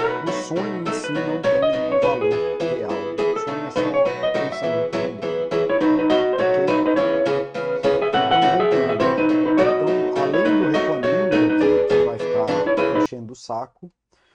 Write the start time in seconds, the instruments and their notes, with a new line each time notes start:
Already playing: steel-string acoustic guitar B2
0.00 steel-string acoustic guitar F#3 A3 D#4 F#4, electric slide guitar B4
0.26 steel-string acoustic guitar B2 F#3 A3 D#4 F#4
0.56 steel-string acoustic guitar B2 F#3 A3 D#4 F#4
0.63 electric slide guitar A4
0.85 steel-string acoustic guitar B2 F#3 A3 D#4 F#4, electric slide guitar A4
1.04 electric slide guitar B4
1.15 steel-string acoustic guitar B2 F#3 B3 D#4 F#4
1.43 steel-string acoustic guitar B2 F#3 B3 D#4 F#4, electric slide guitar C#5
1.62 electric slide guitar D#5
1.73 steel-string acoustic guitar B2 F#3 B3 D#4 F#4
1.92 electric slide guitar C#5
2.02 steel-string acoustic guitar B2 F#3 B3 D#4 F#4, electric slide guitar B4
2.21 electric slide guitar G#4
2.31 steel-string acoustic guitar E3 B3 E4 G#4
2.60 steel-string acoustic guitar E3 B3 E4 G#4
2.89 steel-string acoustic guitar E3 B3 E4 G#4
3.18 steel-string acoustic guitar E3 B3 E4 G#4, electric slide guitar G#4
3.36 electric slide guitar A4
3.47 steel-string acoustic guitar B2 F#3 A3 D#4 F#4
3.76 steel-string acoustic guitar B2 F#3 A3 D#4 F#4, electric slide guitar B4
3.94 electric slide guitar C#5
4.05 steel-string acoustic guitar B2 F#3 A3 D#4 F#4, electric slide guitar B4
4.23 electric slide guitar D#5
4.34 steel-string acoustic guitar B2 F#3 A3 D#4 F#4
4.52 electric slide guitar E5
4.63 steel-string acoustic guitar E3 F#3 B3 E4 G#4
4.93 steel-string acoustic guitar E3 F#3 B3 E4 G#4
5.22 steel-string acoustic guitar E3 F#3 B3 E4 G#4
5.51 steel-string acoustic guitar E3 F#3 B3 E4 G#4
5.70 electric slide guitar E4 C#5
5.81 steel-string acoustic guitar B2 F#3 A3 D#4 F#4, electric slide guitar D#4 B4
5.99 electric slide guitar D#4 B4
6.10 steel-string acoustic guitar B2 F#3 A3 D#4 F#4, electric slide guitar F#4 D#5
6.33 electric slide guitar C5
6.38 steel-string acoustic guitar B2 F#3 A3 D#4 F#4, electric slide guitar F#4 C#5
6.67 steel-string acoustic guitar B2 F#3 A3 D#4 F#4, electric slide guitar D#4 B4
6.86 electric slide guitar D#4 B4
6.96 steel-string acoustic guitar C#3 E3 B3 C#4 G#4, electric slide guitar E4 C#5
7.25 steel-string acoustic guitar C#3 E3 B3 C#4 G#4
7.54 steel-string acoustic guitar C#3 E3 B3 C#4 G#4
7.83 steel-string acoustic guitar C#3 E3 B3 C#4 G#4
8.01 electric slide guitar G#4 E5
8.12 steel-string acoustic guitar A2 C3 E3 A3 E4 F#4, electric slide guitar A4 F#5
8.31 electric slide guitar A4 F#5
8.42 steel-string acoustic guitar A2 C3 E3 A3 E4 F#4
8.59 electric slide guitar G#4 E5
8.71 steel-string acoustic guitar A2 C3 E3 A3 E4 F#4
8.89 electric slide guitar G#4 E5
9.00 steel-string acoustic guitar A2 C3 E3 A3 E4 F#4, electric slide guitar E4 C5
9.18 electric slide guitar D#4 B4
9.29 steel-string acoustic guitar B2 F#3 A3 D#4 F#4
9.46 electric slide guitar D#4 B4
9.57 steel-string acoustic guitar B2 F#3 A3 D#4 F#4, electric slide guitar F#4 D#5
9.87 steel-string acoustic guitar B2 F#3 A3 D#4 F#4
10.15 steel-string acoustic guitar B2 F#3 A3 D#4 F#4
10.34 electric slide guitar E4 C#5
10.45 steel-string acoustic guitar B2 F#3 A3 D#4 F#4, electric slide guitar D#4 B4
10.63 electric slide guitar D#4 B4
10.74 steel-string acoustic guitar B2 F#3 A3 D#4 F#4, electric slide guitar F#4 D#5
11.03 steel-string acoustic guitar B2 F#3 A3 D#4 F#4, electric slide guitar F#4 C#5
11.31 steel-string acoustic guitar B2 F#3 A3 D#4 F#4, electric slide guitar D#4 B4
11.49 electric slide guitar D#4 B4
11.60 steel-string acoustic guitar B2 E3 B3 D4 G#4, electric slide guitar G#4 D5
11.90 steel-string acoustic guitar B2 E3 B3 D4 G#4
12.19 steel-string acoustic guitar B2 E3 B3 D4 G#4
12.47 steel-string acoustic guitar B2 E3 B3 D4 G#4
12.66 electric slide guitar E4 C#5
12.77 steel-string acoustic guitar A2 C#3 E3 A3 C#4 G#4, electric slide guitar E4 B4
12.95 electric slide guitar D#4 B4